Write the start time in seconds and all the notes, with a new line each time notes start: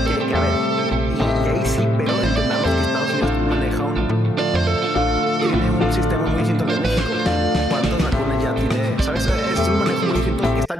Already playing: A1 A2 C3 G3 A3 C4 G4 A4 E5
0.05 A4, muted clean electric guitar stroke
0.20 C4 G4 A4
0.33 E2 C4 G4 A4 E5
0.49 muted clean electric guitar stroke
0.62 muted clean electric guitar stroke
0.78 C4 G4 A4
0.91 A#1 C4 G4 A4
1.07 muted clean electric guitar stroke
1.19 A1 A2 C4 G4 A4 D#5
1.27 E5
1.36 muted clean electric guitar stroke
1.49 muted clean electric guitar stroke
1.65 A1 C4 G4 A4
1.78 A2, muted clean electric guitar stroke
1.94 muted clean electric guitar stroke
2.06 C4 G4 A4 D5
2.23 A1 C5, muted clean electric guitar stroke
2.36 D5, muted clean electric guitar stroke
2.51 C4 G4 A4
2.64 E2 C4 G4 A4 C5 E5
2.80 muted clean electric guitar stroke
2.93 muted clean electric guitar stroke
3.09 C4 G4 A4
3.21 A1 A2 D3 F3 D4 F4 A4 F5
3.38 muted clean electric guitar stroke
3.51 D4 F4 A4
3.67 muted clean electric guitar stroke
3.80 muted clean electric guitar stroke
3.96 A1 D4 F4 A4
4.09 A2, muted clean electric guitar stroke
4.25 muted clean electric guitar stroke
4.37 D4 F4 A4 D5
4.54 F2 C5, muted clean electric guitar stroke
4.67 A4, muted clean electric guitar stroke
4.82 D4 F4 A4
4.95 A1 D4 F4 A4 F5
5.11 muted clean electric guitar stroke
5.24 muted clean electric guitar stroke
5.39 D4 F4 A4
5.52 A#1 A2 D4 F4 A4
5.68 muted clean electric guitar stroke
5.80 A1 D4 F4 A4 F5
5.97 muted clean electric guitar stroke
6.10 muted clean electric guitar stroke
6.26 A1 D4 F4 A4
6.38 A2, muted clean electric guitar stroke
6.55 muted clean electric guitar stroke
6.68 D4 F4 A4 C5
6.84 A1 B4, muted clean electric guitar stroke
6.97 C5, muted clean electric guitar stroke, snare
7.12 D4 F4 A4
7.25 E2 D4 F4 A4 D5 F5, snare
7.41 muted clean electric guitar stroke
7.55 D2, snare
7.70 muted clean electric guitar stroke, snare
7.83 A1 D4 F4 A4, snare
7.99 C2, muted clean electric guitar stroke, snare
8.12 A1 A2 C3 G3 C4 G4 A4 E5, kick, closed hi-hat
8.27 muted clean electric guitar stroke
8.41 muted clean electric guitar stroke, closed hi-hat
8.56 A1 C4 G4 A4, closed hi-hat
8.69 A2, muted clean electric guitar stroke, cross-stick, closed hi-hat
8.85 muted clean electric guitar stroke
8.98 C4 G4 A4 D5, kick, closed hi-hat
9.15 A1 C5, muted clean electric guitar stroke
9.27 A4, muted clean electric guitar stroke, kick, closed hi-hat
9.43 C4 G4 A4
9.56 E2 C4 G4 A4 E5, closed hi-hat
9.72 muted clean electric guitar stroke
9.85 muted clean electric guitar stroke, cross-stick, closed hi-hat
10.00 C4 G4 A4
10.13 A#1 C4 G4 A4, closed hi-hat
10.29 muted clean electric guitar stroke
10.42 A1 A2 C4 G4 A4 E5, closed hi-hat
10.58 muted clean electric guitar stroke